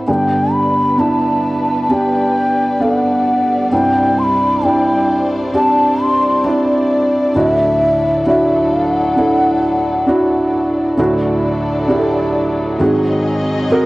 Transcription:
0.00 0.10 E4 medium
0.00 0.10 A4 medium
0.07 3.68 G2 medium
0.07 3.68 D3 medium
0.07 7.32 G3 medium
0.07 0.94 B3 medium
0.07 3.69 B3 medium
0.07 0.94 D4 soft
0.07 10.96 D4 medium
0.07 0.95 G4 medium
0.07 3.69 B4 medium
0.07 10.95 D5 medium
0.07 0.55 G5 medium
0.07 0.12 G#5 medium
0.53 1.01 B5 medium
0.97 1.84 B3 medium
0.97 1.85 D4 medium
0.97 1.85 E4 medium
0.97 1.92 A5 medium
1.89 2.76 B3 medium
1.89 2.76 D4 medium
1.89 2.77 G4 medium
1.89 1.95 G#5 medium
1.94 2.83 G5 medium
2.80 3.66 B3 medium
2.80 3.67 D4 medium
2.80 3.67 A4 medium
2.80 2.95 F5 medium
2.95 3.71 F#5 medium
3.72 7.32 C2 medium
3.72 7.32 G2 medium
3.72 4.58 C4 medium
3.72 4.58 D4 medium
3.72 10.95 E4 medium
3.72 4.59 E4 medium
3.72 7.32 C5 medium
3.72 4.20 G5 loud
4.19 4.24 C6 medium
4.23 4.67 B5 medium
4.63 5.49 C4 medium
4.63 5.49 D4 medium
4.63 5.50 E4 medium
4.63 5.28 G5 medium
5.53 6.40 C4 medium
5.53 6.40 D4 medium
5.53 6.40 G4 medium
5.53 6.03 A5 medium
6.02 6.46 C6 medium
6.44 7.30 C4 medium
6.44 7.31 D4 medium
6.44 7.31 E4 medium
6.48 7.39 D5 medium
7.35 10.95 D2 medium
7.35 10.95 A2 medium
7.35 10.95 F#3 medium
7.35 8.21 D4 medium
7.35 8.22 E4 medium
7.35 8.22 F#4 medium
7.35 10.95 A4 medium
7.35 8.27 E5 loud
8.26 9.12 D4 medium
8.26 9.13 E4 medium
8.26 9.13 F#4 medium
8.26 8.75 E5 medium
8.74 8.90 F5 medium
8.90 10.54 F#5 medium
9.16 10.03 D4 medium
9.16 10.04 E4 medium
9.16 10.04 A4 medium
10.07 10.94 D4 medium
10.07 10.94 E4 medium
10.07 10.95 F#4 medium
10.97 12.76 D2 medium
10.97 12.76 A2 medium
10.97 13.85 F#3 medium
10.97 11.84 D4 medium
10.97 12.79 D4 medium
10.97 11.85 E4 medium
10.97 12.79 E4 medium
10.97 11.85 F#4 medium
10.97 12.79 A4 medium
10.97 12.79 D5 medium
11.88 12.75 D4 medium
11.88 12.76 E4 medium
11.88 11.96 G4 medium
11.96 12.79 A4 medium
12.79 13.85 G#2 medium
12.79 13.85 D#3 medium
12.79 13.66 C4 medium
12.79 13.85 C4 medium
12.79 13.85 D#4 medium
12.79 13.67 F#4 medium
12.79 13.67 G#4 medium
12.79 13.85 G#4 medium
12.79 13.85 D#5 medium
13.70 13.85 C4 medium
13.70 13.85 F#4 medium
13.70 13.85 A#4 medium

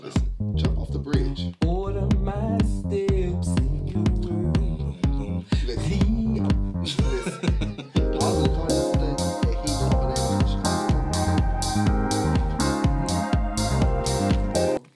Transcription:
0.16 kick loud
0.40 0.49 G#2 medium
0.54 0.83 D#2 medium
0.65 kick loud
0.89 0.98 C#2 medium
1.13 1.30 C#3 loud
1.13 kick loud
1.38 1.47 F2 medium
1.62 kick loud
1.86 1.96 G#1 medium
2.00 2.29 C2 medium
2.11 kick loud
2.35 2.44 C2 medium
2.49 2.78 G2 medium
2.60 kick loud
2.84 2.93 F2 medium
3.08 3.33 C2 medium
3.08 kick loud
3.33 3.42 F2 medium
3.46 3.54 F2 medium
3.57 3.88 F1 medium
3.57 kick loud
3.95 4.25 G#2 medium
4.06 kick loud
4.30 4.39 G#2 medium
4.44 4.73 D#2 medium
4.55 kick loud
4.79 4.88 C#2 medium
5.04 5.21 C#3 medium
5.04 kick loud
5.28 5.37 F2 medium
5.52 kick loud
5.77 5.86 G#1 medium
5.90 6.20 C2 medium
6.01 kick loud
6.25 6.34 C2 medium
6.39 6.68 G2 medium
6.50 kick loud
6.74 6.83 F2 medium
6.99 7.08 C2 medium
6.99 kick loud
7.48 kick loud
7.61 7.68 G#2 medium
7.95 8.65 G#3 medium
7.95 8.65 C4 medium
7.95 8.69 C4 medium
7.95 8.65 D#4 medium
7.95 8.65 G4 medium
7.95 8.69 A#4 medium
7.95 8.66 A#4 medium
7.95 8.69 G5 medium
7.95 kick loud
8.21 8.30 G#2 medium
8.21 open hi-hat loud
8.34 8.64 D#2 medium
8.45 kick loud
8.69 8.79 C#2 medium
8.69 9.87 G#3 medium
8.69 9.87 C#4 medium
8.69 9.87 D#4 medium
8.69 9.90 D#4 medium
8.69 9.87 F4 medium
8.69 9.90 C5 medium
8.69 9.87 C5 medium
8.69 10.63 F5 medium
8.69 open hi-hat loud
8.94 9.11 C#3 loud
8.94 kick loud
9.18 9.27 F2 medium
9.18 open hi-hat medium
9.43 kick loud
9.67 9.76 G#1 loud
9.67 open hi-hat loud
9.81 10.10 C2 medium
9.91 10.60 A#3 medium
9.91 10.60 C4 medium
9.91 10.64 C4 medium
9.91 10.60 F4 medium
9.91 10.61 G4 medium
9.91 10.64 A#4 medium
9.91 10.61 C5 medium
9.91 kick loud
10.16 10.25 C2 medium
10.16 open hi-hat loud
10.29 10.59 G2 medium
10.40 kick loud
10.63 10.74 F2 medium
10.63 11.82 G#3 medium
10.63 11.85 G#3 medium
10.63 11.82 D#4 medium
10.63 11.85 D#4 medium
10.63 11.82 F4 medium
10.63 11.82 G4 medium
10.63 11.82 C5 medium
10.63 12.58 G5 medium
10.63 open hi-hat loud
10.89 11.13 C2 medium
10.89 kick loud
11.13 11.22 F2 medium
11.13 open hi-hat loud
11.27 11.34 F2 medium
11.38 11.69 F1 medium
11.38 kick loud
11.62 open hi-hat loud
11.75 12.05 G#2 medium
11.86 12.55 G#3 medium
11.86 12.55 C4 medium
11.86 12.59 C4 medium
11.86 12.55 D#4 medium
11.86 12.56 G4 medium
11.86 12.59 A#4 medium
11.86 12.56 A#4 medium
11.86 kick loud
12.11 12.20 G#2 medium
12.11 open hi-hat loud
12.24 12.54 D#2 medium
12.35 kick loud
12.59 12.69 C#2 medium
12.59 13.77 G#3 medium
12.59 13.77 C#4 medium
12.59 13.80 D#4 medium
12.59 13.77 D#4 medium
12.59 13.78 F4 medium
12.59 13.80 C5 medium
12.59 13.78 C5 medium
12.59 14.53 F5 medium
12.59 open hi-hat loud
12.84 13.01 C#3 loud
12.84 kick loud
13.08 13.17 F2 medium
13.08 open hi-hat medium
13.33 kick loud
13.57 13.66 G#1 medium
13.57 open hi-hat medium
13.71 14.00 C2 loud
13.81 14.50 A#3 medium
13.81 14.50 C4 medium
13.81 14.54 C4 medium
13.81 14.50 F4 medium
13.81 14.51 G4 medium
13.81 14.54 A#4 medium
13.81 14.51 C5 medium
13.81 kick loud
14.06 14.15 C2 medium
14.06 open hi-hat loud
14.19 14.49 G2 medium
14.31 kick loud
14.54 14.64 F2 medium
14.54 14.77 G#3 medium
14.54 14.77 D#4 medium
14.54 14.77 F4 medium
14.54 14.77 G4 medium
14.54 14.77 C5 medium
14.54 14.77 G5 medium
14.54 open hi-hat loud

